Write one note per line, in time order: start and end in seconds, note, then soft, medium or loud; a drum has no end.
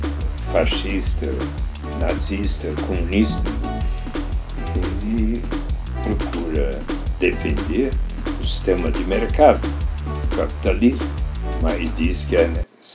0.00 0.37 D2 loud
0.00 snare loud
0.00 closed hi-hat medium
0.21 kick loud
0.21 closed hi-hat medium
0.21 ride medium
0.38 0.86 A1 loud
0.38 closed hi-hat loud
0.46 0.60 A3 medium
0.46 0.60 D4 medium
0.46 0.60 F#4 medium
0.55 closed hi-hat medium
0.55 ride medium
0.64 kick loud
0.72 snare loud
0.72 closed hi-hat loud
0.86 1.05 G#1 loud
0.86 snare medium
0.86 closed hi-hat medium
0.86 ride medium
1.06 1.39 D2 loud
1.06 kick loud
1.06 closed hi-hat loud
1.24 closed hi-hat medium
1.24 ride medium
1.32 snare soft
1.41 1.91 D2 loud
1.41 snare loud
1.41 closed hi-hat loud
1.58 kick loud
1.58 closed hi-hat medium
1.58 ride medium
1.75 closed hi-hat loud
1.84 1.97 A3 medium
1.84 1.97 D4 medium
1.84 1.97 F#4 medium
1.84 snare soft
1.92 2.25 D2 loud
1.92 closed hi-hat medium
1.92 ride medium
2.01 kick loud
2.01 snare soft
2.09 snare loud
2.09 closed hi-hat loud
2.18 kick medium
2.26 2.59 D2 loud
2.26 closed hi-hat medium
2.26 ride medium
2.44 kick loud
2.44 closed hi-hat loud
2.61 3.11 D2 loud
2.61 closed hi-hat medium
2.61 ride medium
2.69 snare soft
2.78 snare loud
2.78 closed hi-hat loud
2.95 kick loud
2.95 closed hi-hat medium
2.95 ride medium
3.12 3.28 D2 loud
3.12 closed hi-hat loud
3.21 3.28 A3 medium
3.21 3.28 D4 medium
3.21 3.28 F#4 medium
3.29 3.45 E1 loud
3.29 3.38 A3 medium
3.29 3.38 D4 medium
3.29 3.38 F#4 medium
3.29 closed hi-hat medium
3.29 ride medium
3.38 kick loud
3.47 3.79 A1 loud
3.47 snare loud
3.47 closed hi-hat loud
3.55 kick medium
3.64 3.77 A3 loud
3.64 3.77 D4 medium
3.64 3.77 F#4 loud
3.64 snare medium
3.64 closed hi-hat medium
3.64 ride medium
3.81 4.14 E1 loud
3.81 kick loud
3.81 closed hi-hat medium
3.81 crash medium
3.98 closed hi-hat medium
3.98 ride medium
4.07 snare soft
4.15 4.65 E1 loud
4.15 snare loud
4.15 closed hi-hat loud
4.32 kick loud
4.32 closed hi-hat medium
4.32 ride medium
4.49 closed hi-hat loud
4.58 4.71 B3 medium
4.58 4.71 E4 medium
4.58 4.71 G4 medium
4.58 snare soft
4.66 4.99 E2 loud
4.66 closed hi-hat medium
4.66 ride medium
4.75 kick loud
4.75 snare soft
4.84 snare loud
4.84 closed hi-hat loud
4.92 kick medium
5.01 5.34 E1 loud
5.01 closed hi-hat medium
5.01 ride medium
5.18 kick loud
5.18 closed hi-hat medium
5.35 5.85 E1 loud
5.35 closed hi-hat medium
5.35 ride medium
5.44 snare soft
5.52 snare loud
5.52 closed hi-hat loud
5.69 kick loud
5.69 closed hi-hat medium
5.69 ride medium
5.86 6.54 B1 loud
5.86 closed hi-hat loud
5.95 6.08 B3 medium
5.95 6.08 E4 medium
5.95 6.08 G4 medium
6.04 closed hi-hat medium
6.04 ride medium
6.12 kick loud
6.21 snare loud
6.21 closed hi-hat medium
6.38 snare medium
6.38 closed hi-hat medium
6.38 ride medium
6.55 6.88 E1 loud
6.55 kick loud
6.55 closed hi-hat medium
6.72 closed hi-hat medium
6.72 ride medium
6.81 snare soft
6.89 7.39 E1 loud
6.89 snare loud
6.89 closed hi-hat medium
7.07 kick loud
7.07 closed hi-hat medium
7.07 ride medium
7.24 closed hi-hat medium
7.32 7.45 B3 medium
7.32 7.45 E4 medium
7.32 7.45 G4 medium
7.32 snare soft
7.41 7.74 E2 loud
7.41 closed hi-hat medium
7.41 ride medium
7.49 kick loud
7.49 snare soft
7.58 snare loud
7.58 closed hi-hat medium
7.67 kick medium
7.75 8.08 E1 loud
7.75 closed hi-hat medium
7.75 ride medium
7.92 kick loud
7.92 closed hi-hat medium
8.09 8.59 E1 loud
8.09 closed hi-hat medium
8.09 ride medium
8.18 snare soft
8.27 snare loud
8.27 closed hi-hat medium
8.44 kick loud
8.44 closed hi-hat medium
8.44 ride medium
8.61 8.94 F#1 loud
8.61 closed hi-hat medium
8.69 8.76 B3 medium
8.69 8.76 E4 medium
8.69 8.76 G4 medium
8.78 8.86 B3 medium
8.78 8.86 E4 medium
8.78 8.86 G4 medium
8.78 closed hi-hat medium
8.78 ride medium
8.87 kick loud
8.95 9.28 F#1 loud
8.95 snare loud
8.95 closed hi-hat medium
9.12 9.25 B3 loud
9.12 9.25 E4 medium
9.12 9.25 G4 loud
9.12 snare medium
9.12 closed hi-hat medium
9.12 ride medium
9.29 9.62 D2 loud
9.29 kick loud
9.29 closed hi-hat medium
9.47 closed hi-hat medium
9.47 ride medium
9.55 snare soft
9.64 10.14 D2 loud
9.64 snare loud
9.64 closed hi-hat medium
9.81 kick loud
9.81 closed hi-hat medium
9.81 ride medium
9.98 closed hi-hat medium
10.06 10.20 A3 medium
10.06 10.20 D4 medium
10.06 10.20 F#4 medium
10.06 snare soft
10.15 10.48 D2 loud
10.15 closed hi-hat medium
10.15 ride medium
10.24 kick loud
10.24 snare soft
10.32 snare loud
10.32 closed hi-hat medium
10.41 kick medium
10.49 10.82 D2 loud
10.49 closed hi-hat medium
10.49 ride medium
10.66 kick loud
10.66 closed hi-hat medium
10.84 11.34 D2 loud
10.84 closed hi-hat medium
10.84 ride medium
10.92 snare soft
11.01 snare loud
11.01 closed hi-hat loud
11.18 kick loud
11.18 closed hi-hat medium
11.18 ride medium
11.35 11.83 A1 loud
11.35 closed hi-hat medium
11.44 11.57 A3 medium
11.44 11.57 D4 medium
11.44 11.57 F#4 medium
11.52 closed hi-hat medium
11.52 ride medium
11.61 kick loud
11.69 snare loud
11.69 closed hi-hat medium
11.83 12.02 G#1 loud
11.83 snare medium
11.83 closed hi-hat medium
11.83 ride medium
12.04 12.37 D2 loud
12.04 kick loud
12.04 closed hi-hat loud
12.21 closed hi-hat medium
12.21 ride medium
12.29 snare soft
12.38 12.63 D2 loud
12.38 snare loud
12.38 closed hi-hat loud
12.55 kick loud
12.55 closed hi-hat medium
12.55 ride medium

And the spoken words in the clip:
eh, fascista, nazista, comunista, ele procura defender o sistema de mercado, o capitalismo, mas diz que é